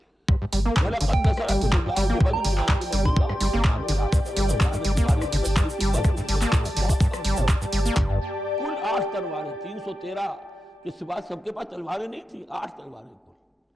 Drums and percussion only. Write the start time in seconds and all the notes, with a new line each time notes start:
0.28 kick, cross-stick
0.53 open hi-hat
0.76 kick, clap
1.01 open hi-hat
1.13 kick
1.24 kick
1.37 cross-stick
1.49 open hi-hat
1.61 open hi-hat
1.72 kick, clap
1.96 open hi-hat
2.21 kick, cross-stick
2.45 open hi-hat
2.58 clap
2.69 kick, clap
2.81 open hi-hat
2.93 open hi-hat
3.05 kick
3.17 kick
3.29 cross-stick
3.41 open hi-hat
3.65 kick, clap
3.88 open hi-hat
4.12 kick, cross-stick, shaker
4.26 shaker
4.37 open hi-hat
4.49 shaker
4.61 kick, clap, shaker
4.73 shaker
4.85 open hi-hat
4.97 kick, shaker
5.09 kick, shaker
5.21 cross-stick, shaker
5.32 open hi-hat
5.45 open hi-hat, shaker
5.56 kick, clap, shaker
5.69 shaker
5.80 open hi-hat
5.94 shaker
6.04 kick, cross-stick, shaker
6.17 shaker
6.29 open hi-hat
6.41 clap, shaker
6.53 kick, clap, shaker
6.65 open hi-hat, shaker
6.77 open hi-hat
6.89 kick, shaker
7.00 kick, shaker
7.13 cross-stick, shaker
7.25 open hi-hat
7.37 shaker
7.49 kick, clap, shaker
7.62 shaker
7.73 open hi-hat
7.86 shaker
7.97 kick, clap, floor tom